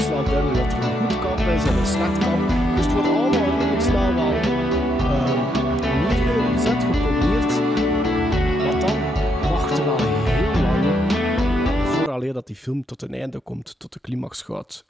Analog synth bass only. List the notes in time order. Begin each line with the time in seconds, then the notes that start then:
0.00 D2
0.26 D2
0.54 B1
0.82 B2
1.09 B1
1.38 B1
1.66 E2
2.21 E2
2.49 E2
2.77 E2
3.04 E3
3.32 E2
3.60 E2
3.88 C#2
4.44 C#2
4.71 C#2
4.99 C#2
5.26 C#3
5.55 C#2
5.82 C#2
6.10 B1
6.66 B1
6.93 B1
7.21 B1
7.50 B2
7.77 B1
8.05 B1
8.32 D2
8.88 D2
9.16 D2
9.43 D2
9.71 D3
9.99 D2
10.27 D2
10.54 E2
11.10 E2
11.38 E2
11.66 E2
11.93 E3